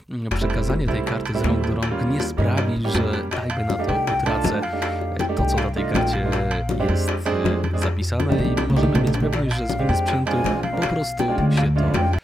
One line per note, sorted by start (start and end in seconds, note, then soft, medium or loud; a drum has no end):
0.31 0.83 F1 medium
0.31 high bongo medium
0.31 high timbale medium
0.41 0.74 G3 medium
0.41 0.74 A3 medium
0.41 0.74 C4 medium
0.41 0.74 E4 medium
0.50 high timbale medium
0.69 high bongo medium
0.69 low timbale medium
0.86 1.39 C2 medium
0.86 1.20 G3 medium
0.86 1.20 A3 medium
0.86 1.21 C4 medium
0.86 1.21 E4 medium
0.86 high timbale medium
1.07 high bongo medium
1.07 high timbale medium
1.25 high timbale medium
1.34 1.74 G3 medium
1.34 1.74 A3 medium
1.34 1.74 C4 medium
1.34 1.74 E4 medium
1.44 2.32 D#2 medium
1.44 high bongo medium
1.44 low bongo medium
1.44 low timbale medium
1.64 high timbale medium
1.83 high bongo medium
1.83 high timbale medium
1.91 2.24 G3 medium
1.91 2.24 A#3 medium
1.91 2.24 C#4 medium
1.91 2.24 F4 medium
2.01 high bongo soft
2.20 high bongo medium
2.20 high timbale medium
2.20 low timbale medium
2.37 2.73 G2 medium
2.37 2.71 G3 medium
2.37 2.71 A#3 medium
2.37 2.71 C#4 medium
2.37 2.71 D#4 loud
2.37 high bongo soft
2.57 high bongo medium
2.57 high timbale medium
2.76 2.93 G2 medium
2.84 3.24 G3 medium
2.84 3.24 A#3 medium
2.84 3.24 C#4 medium
2.84 3.25 G4 medium
2.94 3.83 F2 medium
2.94 high bongo medium
2.94 low bongo medium
2.94 high timbale medium
2.94 low timbale medium
3.13 high bongo soft
3.13 high timbale medium
3.31 3.44 D#5 medium
3.31 high bongo medium
3.31 high conga soft
3.31 high timbale medium
3.44 3.52 D#5 medium
3.50 3.89 F5 loud
3.50 high conga soft
3.50 high timbale loud
3.69 high bongo medium
3.69 high conga medium
3.69 low timbale medium
3.79 4.12 A3 medium
3.79 4.12 D4 medium
3.79 4.12 D#4 medium
3.79 4.12 G4 medium
3.88 4.41 C2 medium
3.88 4.27 G5 loud
3.88 high conga soft
3.88 high timbale medium
4.07 high bongo medium
4.07 high conga soft
4.07 high timbale medium
4.25 4.59 A3 medium
4.25 4.59 D4 medium
4.25 4.59 D#4 medium
4.25 4.59 F4 medium
4.25 4.64 A5 loud
4.25 high conga soft
4.25 high timbale loud
4.44 5.33 F2 medium
4.44 high bongo medium
4.44 low bongo medium
4.44 high conga medium
4.44 low timbale medium
4.62 5.19 F5 loud
4.62 high timbale medium
4.73 5.12 A3 medium
4.73 5.13 D4 medium
4.73 5.13 D#4 medium
4.73 5.13 G4 medium
4.82 high bongo medium
4.82 high conga soft
4.82 high timbale medium
5.01 high bongo soft
5.01 high conga soft
5.19 5.25 G5 medium
5.19 high bongo medium
5.19 high conga medium
5.19 high timbale medium
5.19 low timbale soft
5.29 5.62 A3 medium
5.29 5.62 D4 medium
5.29 5.62 D#4 medium
5.29 5.62 G4 medium
5.37 5.91 C2 medium
5.37 5.58 G5 loud
5.37 high bongo soft
5.57 5.75 F5 medium
5.57 high bongo medium
5.57 high conga soft
5.57 high timbale medium
5.75 6.09 A3 medium
5.75 6.09 D4 medium
5.75 6.10 D#4 medium
5.75 6.10 F4 medium
5.75 5.94 D#5 medium
5.75 high conga soft
5.94 6.83 A#1 medium
5.94 6.14 G5 medium
5.94 high bongo medium
5.94 low bongo medium
5.94 high conga medium
5.94 high timbale loud
5.94 low timbale medium
6.13 6.89 F5 medium
6.13 high bongo soft
6.13 high conga soft
6.13 high timbale medium
6.24 6.33 A3 medium
6.24 6.33 D4 medium
6.24 6.34 D#4 medium
6.24 6.34 F4 medium
6.32 high bongo medium
6.32 high conga soft
6.32 high timbale medium
6.51 high conga soft
6.51 high timbale loud
6.69 high bongo medium
6.69 high conga medium
6.69 low timbale medium
6.79 7.12 G#3 medium
6.79 7.13 C4 medium
6.79 7.13 D4 medium
6.79 7.13 G4 loud
6.88 7.41 F2 medium
6.88 high conga soft
6.88 high timbale medium
7.07 high bongo medium
7.07 high conga soft
7.07 high timbale medium
7.25 7.59 G#3 medium
7.25 7.59 C4 loud
7.25 7.59 D4 medium
7.25 7.59 G#4 loud
7.25 high conga soft
7.25 high timbale medium
7.44 8.33 F2 medium
7.44 high bongo medium
7.44 low bongo medium
7.44 high conga medium
7.44 low timbale medium
7.64 high conga medium
7.64 high timbale medium
7.73 7.83 G#3 medium
7.73 7.83 C4 medium
7.73 7.83 D4 medium
7.73 7.83 G#4 medium
7.82 high bongo medium
7.82 high conga soft
7.82 high timbale medium
8.02 high bongo soft
8.02 high conga soft
8.20 high bongo medium
8.20 high conga medium
8.20 high timbale medium
8.20 low timbale medium
8.29 8.62 A3 medium
8.29 8.62 D4 medium
8.29 8.62 D#4 medium
8.29 8.63 G4 medium
8.29 high conga loud
8.38 8.91 C2 loud
8.38 high bongo soft
8.45 high conga medium
8.57 high bongo medium
8.57 high conga medium
8.57 high timbale medium
8.70 low conga medium
8.76 9.09 A3 loud
8.76 9.09 D4 medium
8.76 9.09 D#4 medium
8.76 9.09 G4 loud
8.76 high bongo medium
8.83 low conga loud
8.94 9.82 A#1 medium
8.94 low bongo medium
8.94 low conga medium
8.94 high timbale medium
8.94 low timbale medium
9.07 low conga loud
9.14 low bongo medium
9.14 high timbale medium
9.20 9.32 A3 medium
9.20 9.32 D4 medium
9.20 9.32 D#4 medium
9.20 9.32 G4 medium
9.20 low conga medium
9.33 9.44 D5 medium
9.33 high bongo medium
9.33 high conga soft
9.33 high timbale medium
9.45 9.54 D#5 medium
9.51 9.91 F5 medium
9.51 high conga soft
9.51 high timbale loud
9.69 high bongo medium
9.69 high conga medium
9.69 low timbale medium
9.79 10.12 G#3 medium
9.79 10.12 C4 medium
9.79 10.12 D4 medium
9.79 10.12 G4 medium
9.89 10.41 F2 medium
9.89 10.25 G5 medium
9.89 high conga soft
9.89 high timbale medium
10.07 high bongo medium
10.07 high conga soft
10.07 high timbale medium
10.25 10.59 G#3 medium
10.25 10.59 C4 medium
10.25 10.59 D4 medium
10.25 10.59 F4 medium
10.25 10.61 G#5 loud
10.25 high conga soft
10.25 high timbale medium
10.44 11.32 B1 medium
10.44 high bongo medium
10.44 low bongo medium
10.44 high conga medium
10.44 low timbale medium
10.63 11.21 F5 medium
10.63 high conga medium
10.63 high timbale medium
10.72 10.82 G#3 medium
10.72 10.82 C4 medium
10.72 10.82 D4 medium
10.72 10.82 A#4 medium
10.82 high bongo medium
10.82 high conga soft
10.82 high timbale medium
11.02 high bongo soft
11.02 high conga soft
11.19 11.38 G5 medium
11.19 high bongo medium
11.19 high conga medium
11.19 high timbale medium
11.19 low timbale medium
11.28 11.61 G#3 medium
11.28 11.61 C#4 medium
11.28 11.61 D4 medium
11.28 11.62 F4 medium
11.38 11.90 D2 loud
11.38 11.44 G5 medium
11.38 high bongo soft
11.57 11.64 F5 loud
11.57 high bongo medium
11.57 high conga soft
11.57 high timbale medium
11.75 12.08 G#3 medium
11.75 12.09 C#4 medium
11.75 12.08 D4 medium
11.75 12.09 F4 medium
11.75 11.93 E5 medium
11.75 high conga soft
11.94 12.19 F2 medium
11.94 12.12 G5 medium
11.94 high bongo medium
11.94 low bongo medium
11.94 high conga medium
11.94 high timbale medium
11.94 low timbale medium
12.13 12.19 F5 medium
12.13 high bongo soft
12.13 high conga soft
12.13 high timbale medium